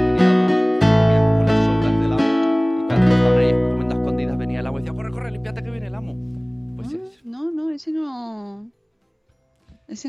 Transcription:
Already playing: fingered electric bass B1, steel-string acoustic guitar B3 D#4 F#4
0.18 steel-string acoustic guitar F#3 B3 D#4 F#4
0.48 steel-string acoustic guitar B3 D#4 F#4
0.81 fingered electric bass A1, steel-string acoustic guitar A2 E3 A3 C#4 E4 A4
1.47 steel-string acoustic guitar A3 C#4 E4 A4
1.82 steel-string acoustic guitar A3 C#4 E4 A4
2.18 steel-string acoustic guitar A3 C#4 E4 A4
2.90 steel-string acoustic guitar B2
2.96 fingered electric bass B1, steel-string acoustic guitar F#3
3.02 steel-string acoustic guitar B3
3.06 steel-string acoustic guitar D#4
3.11 steel-string acoustic guitar B4

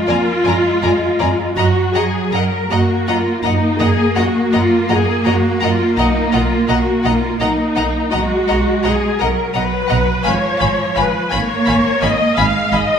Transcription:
Already playing: viola section F4
0.07 double bass section F2, cello section A#3, violin section D5 G#5 A#5
0.44 double bass section F2, cello section G#3, violin section D5 G#5 A#5
0.82 double bass section F2, violin section D5 G#5 A#5
1.19 double bass section F2, violin section D5 G#5 A#5
1.56 double bass section F#2, cello section F#3, viola section F#4, violin section D#5 F#5 A#5
1.94 double bass section F#2, viola section G#4, violin section D#5 F#5 A#5
2.31 double bass section F#2, viola section A#4, violin section A#5
2.36 violin section D#5 F#5
2.70 double bass section F#2, cello section A#3, viola section F#4, violin section D#5 F#5 A#5
3.07 double bass section F#2, viola section F4, violin section D#5 F#5 A#5
3.44 double bass section F#2, viola section D#4, violin section D#5 F#5 A#5
3.79 double bass section F#2, viola section G#4, violin section D#5 F#5 A#5
4.16 double bass section F#2, viola section F#4, violin section D#5 F#5 A#5
4.52 double bass section F#2, viola section F4, violin section D#5 F#5 A#5
4.89 double bass section F#2, viola section G#4, violin section D#5 F#5 A#5
5.25 double bass section F#2, viola section F#4, violin section D#5 F#5 A#5
5.60 double bass section F#2, viola section F4, violin section D#5 F#5 A#5
5.97 double bass section B1, viola section D#4, violin section D#5 F#5 A#5
6.33 double bass section B1, viola section F4, violin section D#5 F#5 A#5
6.69 double bass section B1, viola section F#4, violin section D#5 F#5 A#5
7.04 double bass section B1, viola section F4, violin section D#5 F#5 A#5
7.40 double bass section B1, viola section D#4, violin section D#5 F#5 A#5
7.76 double bass section B1, violin section D#5 F#5 A#5
8.11 double bass section B1, cello section G#3, viola section F#4, violin section D#5 F#5 A#5
8.47 double bass section B1, violin section D#5 F#5 A#5
8.84 double bass section B1, viola section G#4, violin section D#5 F#5 A#5
9.19 double bass section B1, cello section F#3, viola section A#4, violin section D#5 F#5 A#5
9.54 double bass section B1, viola section B4, violin section D#5 F#5 A#5
9.89 double bass section B1, violin section D#5 F#5 A#5
10.24 double bass section G#1, cello section F3, viola section C#5, violin section F5 G#5 B5
10.58 double bass section G#1, violin section F5 G#5 B5
10.96 double bass section G#1, viola section B4, violin section F5 G#5 B5
11.31 double bass section G#1, cello section A#3, viola section C#5, violin section F5 G#5 B5
11.67 double bass section G#1, violin section F5 G#5 B5
12.01 double bass section G#1, viola section D#5, violin section F5 G#5 B5
12.36 double bass section G#1, cello section G#3, violin section F5 G#5 B5, viola section F5
12.72 double bass section G#1, viola section D#5, violin section F5 G#5 B5

